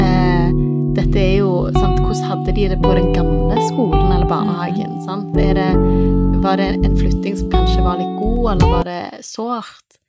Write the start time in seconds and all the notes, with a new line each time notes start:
Already playing: D1 D3 B3 E4 F#4
0.87 E1
1.02 E1
1.60 F#1
1.74 F#1 F#4
2.47 D#1
2.81 E1 E3 D4 B4 F#5
2.86 G4
3.57 A4
3.92 G1 G4
5.33 E1 E3 D4 F#4 A4
5.68 F#1 F#3 C#4
5.72 E4 A4
6.65 G1
6.80 G1
7.38 A1
7.52 A1 F#4
8.25 D#1
8.57 E1 E3 D4 F#5, kick, closed hi-hat
8.62 G4 B4